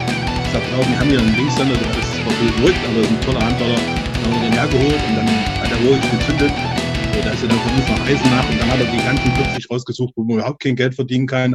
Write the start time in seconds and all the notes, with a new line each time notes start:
0.02 F#5
0.07 D2 E2 B2 E3 G5, snare, crash
0.17 F#5
0.23 E2 G5
0.27 E1 B2 E3 A5, kick, crash
0.36 F#5, kick
0.44 E1 E2 B2 E3 E5, kick, crash
0.54 G4, kick
0.64 E2 B2 E3 B4, crash
0.72 E5
0.81 E2 B2 E3 G5, snare, crash
0.92 F#5
1.01 D2 E2 B2 E3 D5, kick, crash
1.10 C5, kick
1.19 E1 E2 B2 E3 B4, kick, crash
1.28 E5, kick
1.34 E1 G5, crash
1.38 E2 B2 E3 B5
1.48 A5
1.56 E2 B2 E3 G5, snare, crash
1.68 E5
1.75 E2 B2 E3 B4, kick, crash
1.84 G4 A4, kick
1.93 E1 E2 B2 E3 G4, kick, crash
2.02 A4, kick
2.11 E2 B2 E3 B4, crash
2.22 G#4
2.29 D2 D3 A3 D4 A4, snare, crash
2.42 D4
2.48 D2 D3 A3 D4 F#4, kick, crash
2.58 A4, kick
2.66 E1 E2 B2 E3 G4, kick, crash
2.76 kick
2.85 E1 E2 B2 E3, crash
3.03 D2 E2 B2 E3, snare, crash
3.22 E1 E2 B2 E3, kick, crash
3.32 kick
3.40 E1 E2 B2 E3 G5, kick, crash
3.50 F#5, kick
3.58 E2 B2 E3 E5, crash
3.68 D5
3.77 E2 B2 E3 E5, snare, crash
3.88 G5
3.96 D2 E2 B2 E3, kick, crash
4.06 kick
4.14 E1 E2 B2 E3, kick, crash
4.25 kick
4.32 E1 E2 B2 E3 A5, crash
4.42 F#5
4.52 E2 B2 E3 G5, snare, crash
4.64 B4
4.71 E2 B2 E3 E5, kick, crash
4.81 F#5, kick
4.89 G1 G2 D3 G3, kick, crash
4.99 kick
5.09 G1 G2 D3 G3, crash
5.27 G1 G2 D3 G3, snare, crash
5.45 G1 G2 D3 G3, kick, crash
5.56 kick
5.65 E1 E2 B2 E3, kick, crash
5.74 kick
5.84 E1 E2 B2 E3, crash
5.93 F#5
6.02 D2 E2 B2 E3 G5, snare, crash
6.11 F#5
6.19 E1 E2 B2 E3 D5, kick, crash
6.29 E5, kick
6.38 E1 E2 B2 E3 G5, kick, crash
6.49 F#5, kick
6.58 E2 B2 E3 G5, crash
6.66 A5
6.73 E2 F#5
6.77 E2 B2 E3 E5, snare, crash
6.95 D2 E2 B2 E3, kick, crash
7.04 kick
7.13 E1 E2 B2 E3, kick, crash
7.23 kick
7.31 E1 E2 B2 E3, crash
7.49 E2 B2 E3 B5, snare, crash
7.57 A5
7.68 E2 B2 E3 G#5, kick, crash
7.78 F#5, kick
7.86 E1 E2 B2 E3 G5, kick, crash
7.97 B4, kick
8.06 C#2 E2 B2 E3 E5, crash
8.14 G5
8.22 D2 D3 A3 D4 A5, snare, crash
8.32 G5
8.41 D#2 D3 A3 D4 F#5, kick, crash
8.51 D5, kick
8.61 E1 E2 B2 E3 E5, kick, crash
8.68 F#5, kick
8.72 E5
8.79 E1 E2 B2 E3 D5, crash
8.89 F#5
8.98 D2 E2 B2 E3 G5, snare, crash
9.16 E1 E2 B2 E3, kick, crash
9.26 kick
9.35 E1 E2 B2 E3, kick, crash
9.45 kick
9.54 E2 B2, crash